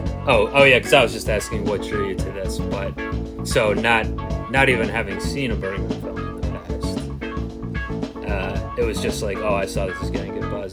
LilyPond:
<<
  \new Staff \with { instrumentName = "Clean electric guitar" } { \time 4/4 \key fis \mixolydian \tempo 4 = 113 <ais e' a' cis''>16 r8 <ais e' a' dis''>16 r8 <ais e' a' cis''>16 r8. <ais e' a' cis''>16 r8. <ais e' a' dis''>16 r16 | <ais e' a' cis''>16 r8 <ais e' a' cis''>16 r8 <ais e' a' cis''>16 r8. <ais e' a' cis''>16 r4 <ais e' a' cis''>16 | <ais e' a' cis''>16 r8 <ais e' a' dis''>16 r8 <ais e' a' cis''>16 r8. <ais e' a' cis''>16 r8. <ais e' a' dis''>16 r16 | <ais e' a' cis''>8 r16 <ais e' a' cis''>16 r8 <ais e' a' cis''>8 r8 <ais e' a' cis''>16 r4 <ais e' a' cis''>16 |
<ais e' a' cis''>16 r8 <ais e' a' dis''>16 r8 <ais e' a' cis''>16 r8. <ais e' a' cis''>16 r8. <ais e' a' dis''>16 r16 | }
  \new Staff \with { instrumentName = "Reed electric piano" } { \time 4/4 \key fis \mixolydian <ais cis' e' a'>16 r16 <ais cis' e' fis' a'>8. r16 <ais cis' e' fis'>4 r16 <ais cis' e' a'>8 <ais cis' e' a'>8.~ | <ais cis' e' a'>16 r16 <a ais cis' e' a'>8. r16 <ais cis' e' a'>4 r16 <ais cis' e' fis'>8 <ais cis' e' a'>8.~ | <ais cis' e' a'>16 r16 <ais cis' e' gis' a'>8. r16 <ais cis' e' gis' a'>4 r16 <ais cis' e' a'>8 <ais cis' e' a'>8.~ | <ais cis' e' a'>16 r16 <ais cis' e' a'>8. r16 <ais cis' e' a'>4 r16 <ais cis' e' a'>8 <ais cis' e' a'>8.~ |
<ais cis' e' a'>16 r16 <ais cis' e' a'>8. r16 <ais cis' e' a' ais'>4 r16 <ais cis' e' a'>8 <ais cis' e' a'>8. | }
  \new Staff \with { instrumentName = "Fingered electric bass" } { \clef bass \time 4/4 \key fis \mixolydian fis,,8. r16 a,,8 r16 a,,16 r16 cis,16 r16 ais,,16 a,,16 r16 eis,,16 r16 | fis,,16 r8 fis,16 cis,8 r16 ais,,16 r16 ais,,16 r16 a,,16 r8 ais,,16 eis,,16 | fis,,16 r8 fis,16 cis,8 r16 e,16 r16 cis,16 r16 ais,,16 a,,16 r16 eis,,16 r16 | fis,,16 r8 fis,16 cis,8 r16 ais,,16 r16 ais,,16 r16 a,,16 r8 ais,,16 eis,,16 |
fis,,16 r8 fis,16 cis,8 r16 e,16 r16 cis,16 r16 ais,,16 a,,16 r16 eis,,16 r16 | }
  \new DrumStaff \with { instrumentName = "Drums" } \drummode { \time 4/4 <hh bd>8 <hh bd>16 sn16 <hh sn>8 hh16 sn16 hh16 <bd sn>16 hho16 bd16 <hh sn>8 hh8 | <hh bd>8 <hh bd>16 <bd sn>16 <hh sn>8 hh16 <bd sn>16 hh8 <hho bd>16 sn16 <hh sn>8 <hh bd>8 | <hh bd>8 <hh bd>16 sn16 <hh sn>8 hh16 <bd sn>16 hh16 <bd sn>16 hho16 bd16 <hh sn>8 hh8 | <hh bd>8 <hh bd>16 <bd sn>16 <hh sn>8 hh16 <bd sn>16 hh8 <hho bd>16 sn16 <hh sn>8 <hh bd>8 |
<hh bd>8 <hh bd>16 sn16 <hh sn>8 hh16 sn16 hh16 <bd sn>16 hho16 bd16 <hh sn>8 hh8 | }
>>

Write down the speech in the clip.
Oh, oh yeah, because I was just asking what drew you to this, but so not not even having seen a Bergman film in the past, uh, it was just like, oh, I saw this is getting good buzz.